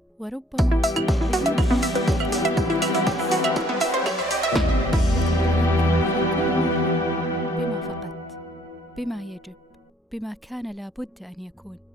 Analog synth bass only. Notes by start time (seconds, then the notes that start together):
0.71 E2
0.84 E2
0.96 E2
1.21 E2
1.33 E2
1.46 E2
1.83 E2
1.95 E2
2.20 E2
2.45 E2
3.44 C2
3.69 E2
3.81 E2
3.94 E2
4.18 C2
4.31 C2
4.43 C2
4.55 E2
4.93 E2